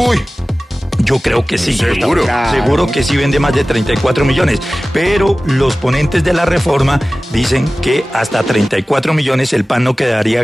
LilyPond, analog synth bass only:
\new Staff \with { instrumentName = "Analog synth bass" } { \clef bass \time 4/4 \tempo 4 = 138 r16 f,,16 r16 f,,16 r8 f,,16 f,,16 r16 f,,16 r16 f,,16 r8 f,16 ees,,16 | r16 f,,16 r16 f,,16 r8 f,,16 f,,16 r16 f,,16 r16 f,,16 r8 f,,16 f,,16 | r16 f,,16 r16 f,,16 r8 f,,16 f,,16 r16 f,,16 r16 f,,16 r8 f,,16 f,,16 | r16 f,,16 r16 f,,16 r8 f,,16 f,,16 r16 f,,16 r16 f,,16 r8 f,,16 f,,16 |
r16 f,,16 r16 f,,16 r8 f,,16 f,,16 r2 | }